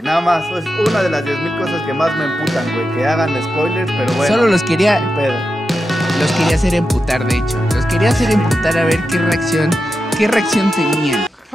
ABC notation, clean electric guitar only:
X:1
M:4/4
L:1/8
Q:"Swing 16ths" 1/4=149
K:F#m
V:1 name="Clean electric guitar"
G3 F3 E2 | G2 F3 E3 | A3 G3 F2 | A2 G3 F3 |
G3 F3 E2 | G2 F3 E3 | A3 G A3 G |]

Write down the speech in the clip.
Nada más. Es una de las 10.000 cosas que más me emputan, güey. Que hagan spoilers, pero bueno. Solo los quería Ni pedo. Los quería hacer emputar, de hecho. Los quería hacer emputar a ver qué reacción, qué reacción tenían.